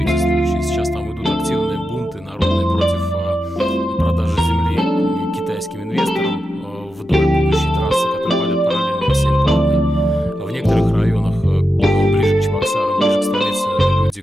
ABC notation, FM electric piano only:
X:1
M:6/8
L:1/8
Q:3/8=51
K:Dm
V:1 name="FM electric piano"
[D,F,A,Ce]2 z [D,F,A,CD]2 z | [F,G,A,CDE]2 z [G,A,CEF]2 z | [F,G,A,C^CD]2 z [F,G,A,=CG]2 z | [F,A,CEG]2 z [F,A,CEG]2 z |
[E,F,A,CEA]2 z [E,F,A,CEG]2 z | [G,B,DFA]2 z [G,B,DFA]2 z |]